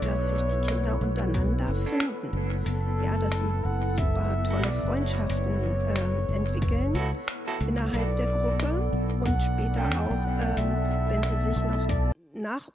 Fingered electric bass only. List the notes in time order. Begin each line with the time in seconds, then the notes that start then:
0.02 B1
1.01 B1
1.67 F#1
2.33 F#1
2.66 F#1
3.65 F#1
4.64 B1
4.83 F#1
5.30 F#1
6.29 F#1
6.94 C#2
7.61 C#2
7.93 B1
8.93 B1
9.91 E2
10.10 B1
10.57 B1
11.56 B1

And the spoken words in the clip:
dass sich die Kinder untereinander finden. Ja, dass sie super tolle Freundschaften ähm, entwickeln innerhalb der Gruppe und später auch, ähm, wenn sie sich noch nach